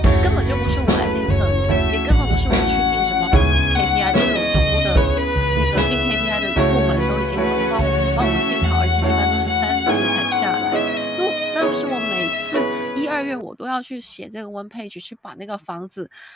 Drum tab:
CC |x---------------|----------------|----------------|----------------|
SD |----o-------o---|----o-------o---|----------------|----------------|
FT |o--o--o-o--o----|o-----o-o--o----|----------------|----------------|
BD |o---------o-----|o-----o-o-------|----------------|----------------|